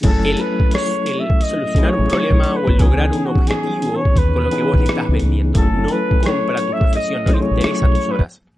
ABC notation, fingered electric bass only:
X:1
M:4/4
L:1/16
Q:"Swing 16ths" 1/4=87
K:F#dor
V:1 name="Fingered electric bass" clef=bass
F,,,2 z8 z A,,, z B,,, z G,,, | C,,2 z6 D,,2 z B,,, z C,, C,,2 | F,,,2 z8 z A,,, z B,,, z G,,, |]